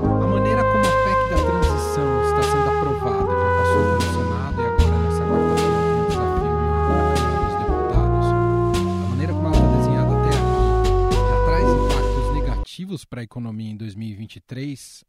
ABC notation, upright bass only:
X:1
M:4/4
L:1/8
Q:"Swing" 1/4=76
K:Abmix
V:1 name="Upright bass" clef=bass
A,,,3 E,, E,,4 | F,,3 F,, =E,,3 E,, | E,,2- (3E,, F,, =D,, B,,,2 G,,2 | =B,,,2- (3B,,, =A,,, ^F,,, =G,,,4 |]